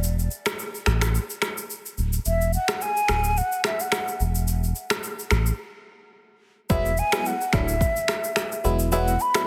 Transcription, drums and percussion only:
0.03 shaker medium
0.19 shaker soft
0.31 shaker medium
0.46 finger snap medium
0.46 cross-stick loud
0.46 shaker medium
0.59 shaker medium
0.75 shaker soft
0.86 finger snap medium
0.86 cross-stick medium
0.86 shaker medium
1.01 finger snap medium
1.01 cross-stick medium
1.01 shaker medium
1.15 shaker medium
1.30 shaker medium
1.42 finger snap medium
1.42 cross-stick medium
1.42 shaker medium
1.58 shaker medium
1.70 shaker medium
1.86 shaker soft
1.98 shaker soft
2.13 shaker medium
2.26 shaker medium
2.41 shaker medium
2.53 shaker medium
2.68 finger snap medium
2.68 cross-stick loud
2.68 shaker medium
2.81 shaker medium
2.97 shaker soft
3.08 finger snap medium
3.08 cross-stick loud
3.08 shaker medium
3.24 shaker medium
3.37 shaker medium
3.52 shaker medium
3.64 finger snap medium
3.64 cross-stick medium
3.64 shaker medium
3.80 shaker medium
3.92 finger snap medium
3.92 cross-stick loud
3.92 shaker medium
4.08 shaker soft
4.20 shaker soft
4.35 shaker medium
4.48 shaker medium
4.64 shaker soft
4.75 shaker medium
4.90 finger snap medium
4.90 cross-stick loud
4.90 shaker loud
5.04 shaker medium
5.19 shaker soft
5.31 finger snap medium
5.31 cross-stick loud
5.31 shaker medium
5.46 shaker medium
6.70 kick loud
6.70 shaker medium
6.86 shaker soft
6.97 shaker medium
7.12 finger snap medium
7.12 cross-stick loud
7.12 shaker medium
7.26 shaker medium
7.41 shaker medium
7.53 finger snap medium
7.53 kick loud
7.53 cross-stick medium
7.53 shaker medium
7.68 shaker medium
7.81 kick medium
7.81 shaker medium
7.96 shaker medium
8.08 finger snap medium
8.08 cross-stick medium
8.08 shaker medium
8.24 shaker medium
8.36 finger snap medium
8.36 cross-stick medium
8.36 shaker medium
8.52 shaker soft
8.64 shaker soft
8.79 shaker medium
8.92 shaker medium
9.08 shaker soft
9.20 shaker medium
9.34 finger snap medium
9.34 cross-stick loud
9.34 shaker medium

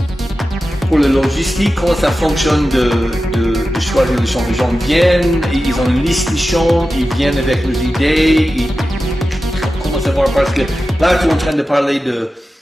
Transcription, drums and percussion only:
0.09 closed hi-hat soft
0.19 open hi-hat loud
0.30 closed hi-hat soft
0.40 kick loud
0.40 clap loud
0.40 closed hi-hat medium
0.51 closed hi-hat soft
0.61 open hi-hat loud
0.71 open hi-hat medium
0.82 kick loud
0.82 closed hi-hat medium
0.92 closed hi-hat soft
1.03 open hi-hat loud
1.13 closed hi-hat soft
1.24 kick loud
1.24 clap loud
1.24 closed hi-hat medium
1.34 closed hi-hat soft
1.45 open hi-hat loud
1.55 open hi-hat medium
1.66 kick loud
1.66 closed hi-hat medium
1.76 closed hi-hat soft
1.87 open hi-hat loud
1.97 closed hi-hat soft
2.08 kick loud
2.08 clap loud
2.08 closed hi-hat medium
2.18 closed hi-hat soft
2.29 open hi-hat loud
2.39 closed hi-hat soft
2.50 kick loud
2.50 closed hi-hat medium
2.60 closed hi-hat soft
2.71 open hi-hat loud
2.92 kick loud
2.92 clap loud
2.92 closed hi-hat medium
3.02 closed hi-hat soft
3.13 open hi-hat loud
3.23 closed hi-hat soft
3.34 kick loud
3.34 closed hi-hat medium
3.44 closed hi-hat soft
3.55 open hi-hat loud
3.65 closed hi-hat soft
3.76 kick loud
3.76 clap loud
3.76 closed hi-hat medium
3.86 closed hi-hat soft
3.97 open hi-hat loud
4.07 open hi-hat medium
4.18 kick loud
4.18 closed hi-hat medium
4.28 closed hi-hat soft
4.39 open hi-hat loud
4.49 closed hi-hat soft
4.60 kick loud
4.60 clap loud
4.60 closed hi-hat medium
4.70 closed hi-hat soft
4.81 open hi-hat loud
4.91 open hi-hat medium
5.02 kick loud
5.02 closed hi-hat medium
5.12 closed hi-hat soft
5.23 open hi-hat loud
5.33 closed hi-hat soft
5.44 kick loud
5.44 clap loud
5.44 closed hi-hat medium
5.54 closed hi-hat soft
5.65 open hi-hat loud
5.75 closed hi-hat soft
5.85 kick loud
5.85 closed hi-hat medium
5.96 closed hi-hat soft
6.06 open hi-hat loud
6.17 closed hi-hat soft
6.27 kick loud
6.27 clap loud
6.27 closed hi-hat medium
6.38 closed hi-hat soft
6.48 open hi-hat loud
6.59 closed hi-hat soft
6.69 kick loud
6.69 closed hi-hat medium
6.80 closed hi-hat soft
6.90 open hi-hat loud
7.01 closed hi-hat soft
7.11 kick loud
7.11 clap loud
7.11 closed hi-hat medium
7.22 closed hi-hat soft
7.32 open hi-hat loud
7.43 open hi-hat medium
7.53 kick loud
7.53 closed hi-hat medium
7.64 closed hi-hat soft
7.74 open hi-hat loud
7.85 closed hi-hat soft
7.95 kick loud
7.95 clap loud
7.95 closed hi-hat medium
8.06 closed hi-hat soft
8.16 open hi-hat loud
8.27 open hi-hat medium
8.37 kick loud
8.37 closed hi-hat medium
8.48 closed hi-hat soft
8.58 open hi-hat loud
8.69 closed hi-hat soft
8.79 kick loud
8.79 clap loud
8.79 closed hi-hat medium
8.90 closed hi-hat soft
9.00 open hi-hat loud
9.11 closed hi-hat soft
9.21 kick loud
9.21 closed hi-hat medium
9.32 closed hi-hat soft
9.42 open hi-hat loud
9.53 closed hi-hat soft
9.63 kick loud
9.63 clap loud
9.63 closed hi-hat medium
9.74 closed hi-hat soft
9.84 open hi-hat loud
9.95 closed hi-hat soft
10.05 kick loud
10.05 closed hi-hat medium
10.16 closed hi-hat soft
10.26 open hi-hat loud
10.37 closed hi-hat soft
10.47 kick loud
10.47 clap loud
10.47 closed hi-hat medium
10.58 closed hi-hat soft
10.68 open hi-hat loud
10.79 open hi-hat medium
10.89 kick loud
10.89 closed hi-hat medium
10.99 closed hi-hat soft
11.10 open hi-hat loud
11.20 closed hi-hat soft
11.31 kick loud
11.31 clap loud
11.31 closed hi-hat medium
11.41 closed hi-hat soft

